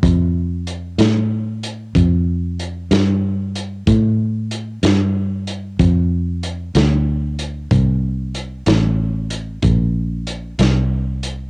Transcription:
<<
  \new Staff \with { instrumentName = "Fingered electric bass" } { \clef bass \time 12/8 \key f \major \tempo 4. = 63 f,4. a,4. f,4. g,4. | a,4. g,4. f,4. d,4. | c,4. a,,4. bes,,4. c,4. | }
  \new DrumStaff \with { instrumentName = "Drums" } \drummode { \time 12/8 <hh bd>4 hh8 <hh sn>4 hh8 <hh bd>4 hh8 <hh sn>4 hh8 | <hh bd>4 hh8 <hh sn>4 hh8 <hh bd>4 hh8 <hh sn>4 hh8 | <hh bd>4 hh8 <hh sn>4 hh8 <hh bd>4 hh8 <hh sn>4 hh8 | }
>>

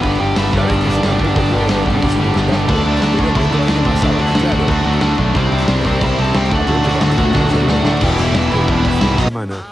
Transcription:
<<
  \new Staff \with { instrumentName = "Lead electric guitar" } { \time 4/4 \key d \mixolydian \tempo 4 = 180 <b b'>8 <g' g''>8 <e' e''>8 <d' d''>2~ <d' d''>8~ | <d' d''>2. r4 | <d' d''>4. r8 <e' e''>8 <d' d''>4 <c' c''>8 | <d' d''>8 <fis' fis''>2. r8 |
<d' d''>2 <e' e''>8 <a' a''>8 <g' g''>8 <fis' fis''>8~ | <fis' fis''>2. <fis' fis''>4 | <g' g''>8 <e' e''>4 <e' e''>8 <d' d''>8 <e' e''>4 <dis' dis''>8 | }
  \new Staff \with { instrumentName = "Overdriven electric guitar" } { \time 4/4 \key d \mixolydian <g b d' g'>8 <g b d' g'>8 <g b d' g'>8 <g b d' g'>8 <g b d' g'>8 <g b d' g'>8 <g b d' g'>8 <g b d' g'>8 | <g b d' g'>8 <g b d' g'>8 <g b d' g'>8 <g b d' g'>8 <g b d' g'>8 <g b d' g'>8 <g b d' g'>8 <g b d' g'>8 | <d fis a d'>8 <d fis a d'>8 <d fis a d'>8 <d fis a d'>8 <d fis a d'>8 <d fis a d'>8 <d fis a d'>8 <d fis a d'>8 | <d fis a d'>8 <d fis a d'>8 <d fis a d'>8 <d fis a d'>8 <d fis a d'>8 <d fis a d'>8 <d fis a d'>8 <d fis a d'>8 |
<c g c' e'>8 <c g c' e'>8 <c g c' e'>8 <c g c' e'>8 <c g c' e'>8 <c g c' e'>8 <c g c' e'>8 <d fis a d'>8 | <d fis a d'>8 <d fis a d'>8 <d fis a d'>8 <d fis a d'>8 <d fis a d'>8 <d fis a d'>8 <d fis a d'>8 <d fis a d'>8 | <e b e' g'>8 <e b e' g'>8 <e b e' g'>8 <e b e' g'>8 <e b e' g'>8 <e b e' g'>8 <e b e' g'>8 <b, fis b dis' fis'>8 | }
  \new Staff \with { instrumentName = "Overdriven electric guitar" } { \clef bass \time 4/4 \key d \mixolydian <g, d g>8 <g, d g>8 <g, d g>8 <g, d g>8 <g, d g>8 <g, d g>8 <g, d g>8 <g, d g>8 | <g, d g>8 <g, d g>8 <g, d g>8 <g, d g>8 <g, d g>8 <g, d g>8 <g, d g>8 <g, d g>8 | <d a d'>8 <d a d'>8 <d a d'>8 <d a d'>8 <d a d'>8 <d a d'>8 <d a d'>8 <d a d'>8 | <d a d'>8 <d a d'>8 <d a d'>8 <d a d'>8 <d a d'>8 <d a d'>8 <d a d'>8 <d a d'>8 |
<c g c'>8 <c g c'>8 <c g c'>8 <c g c'>8 <c g c'>8 <c g c'>8 <c g c'>8 <d a d'>8 | <d a d'>8 <d a d'>8 <d a d'>8 <d a d'>8 <d a d'>8 <d a d'>8 <d a d'>8 <d a d'>8 | <e, b, e>8 <e, b, e>8 <e, b, e>8 <e, b, e>8 <e, b, e>8 <e, b, e>8 <e, b, e>8 <b, fis b>8 | }
  \new Staff \with { instrumentName = "Picked electric bass" } { \clef bass \time 4/4 \key d \mixolydian g,,8 g,,8 g,,8 g,,8 g,,8 g,,8 g,,8 g,,8 | g,,8 g,,8 g,,8 g,,8 g,,8 g,,8 g,,8 g,,8 | d,8 d,8 d,8 d,8 d,8 d,8 d,8 d,8 | d,8 d,8 d,8 d,8 d,8 d,8 d,8 b,,8 |
c,8 c,8 c,8 c,8 c,8 c,8 c,8 d,8 | d,8 d,8 d,8 d,8 d,8 d,8 d,8 d,8 | e,,8 e,,8 e,,8 e,,8 e,,8 e,,8 c,8 b,,8 | }
  \new DrumStaff \with { instrumentName = "Drums" } \drummode { \time 4/4 <hho bd>4 <hho sn>8 bd8 <hho bd>4 <hho sn>8 bd8 | <hho bd>4 <hho sn>8 bd8 <hho bd>4 sn8 sn8 | <cymc bd>8 cymc8 <cymc sn>8 <cymc bd>8 <cymc bd>8 cymc8 <cymc sn>8 <cymc bd>8 | <cymc bd>8 cymc8 <cymc sn>8 <cymc bd>8 <cymc bd>8 cymc8 <cymc sn>8 <cymc bd>8 |
<cymc bd>8 cymc8 <cymc sn>8 <cymc bd>8 <cymc bd>8 cymc8 <cymc sn>8 <cymc bd>8 | cymc8 cymc8 <cymc sn>8 <cymc bd>8 <bd sn>8 sn8 sn8 sn8 | <cymc bd>8 cymc8 <cymc sn>8 cymc8 <cymc bd>8 <cymc bd>8 <cymc sn>8 <cymc bd>8 | }
>>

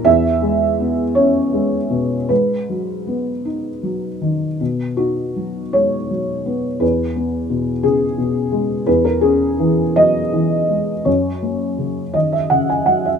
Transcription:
<<
  \new Staff \with { instrumentName = "Felt piano" } { \time 6/8 \key b \major \tempo 4. = 55 e''4. cis''4. | b'4. r4. | r8 fis'4 cis''4. | b'4. gis'4. |
b'16 ais'16 gis'4 dis''4. | cis''4. dis''16 e''16 fis''16 gis''16 fis''16 e''16 | }
  \new Staff \with { instrumentName = "Felt piano" } { \clef bass \time 6/8 \key b \major e,8 gis8 b8 cis'8 gis8 b,8 | gis,8 fis8 b8 dis'8 fis8 dis8 | b,8 dis'8 fis8 gis8 fis8 b8 | e,8 b8 b,8 cis8 b,8 gis8 |
e,8 cis'8 e8 fis8 e8 gis8 | fis,8 ais8 cis8 dis8 cis8 fis8 | }
>>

